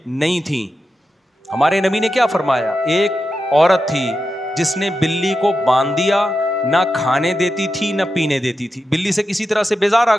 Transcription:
1.30 G4 B4
1.48 G5
1.87 F#5
2.32 F#5
2.42 E5
3.32 A5
3.38 G5
3.54 F#5
3.66 E5
3.78 D5
3.89 E5
4.01 F#5
5.30 E5
6.19 D4

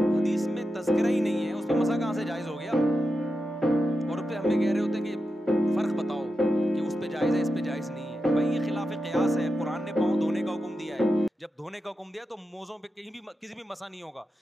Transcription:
Already playing: F3 G#3 C4 D#4
0.87 F3 G#3 C4 D#4
1.69 E3 A#3 C4 D4
2.72 E3 A#3 C4 D4
3.62 E3 A#3 C4 D4
4.44 F3 G#3 C4 D#4
5.47 F3 G#3 C4 D#4
6.39 F3 G#3 C4 D#4
7.20 E3 A#3 C4 D4
8.24 E3 A#3 C4 D4
9.14 E3 A#3 C4 D4
9.96 F3 G#3 C4 D#4
10.99 F3 G#3 C4 D#4

